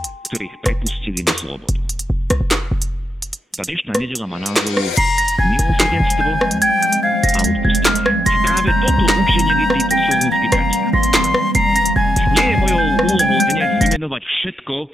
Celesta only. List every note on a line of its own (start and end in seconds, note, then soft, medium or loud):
4.97 5.16 C7 loud
5.18 5.37 A#6 medium
5.39 5.77 G#6 medium
5.80 6.18 C7 medium
6.21 6.59 G6 medium
6.62 6.80 G#6 loud
6.82 7.01 G6 medium
7.03 7.21 G#6 medium
7.23 7.62 A#6 medium
7.65 7.83 G#6 medium
7.85 8.03 F6 medium
8.06 8.24 G#6 medium
8.26 8.45 A#6 loud
8.47 8.65 G#6 medium
8.67 9.06 G6 medium
9.09 9.47 A#6 medium
9.50 9.88 G6 medium
9.91 10.09 A#6 loud
10.11 10.30 G#6 medium
10.32 10.50 A#6 medium
10.52 10.91 C7 medium
10.93 11.12 A#6 medium
11.14 11.32 C7 medium
11.55 11.73 C7 loud
11.76 11.94 A#6 medium
11.96 12.35 G#6 medium
12.37 12.76 C7 medium
12.78 13.17 G6 medium
13.19 13.38 G#6 loud
13.40 13.58 G6 medium
13.60 13.79 G#6 medium
13.81 13.96 A#6 medium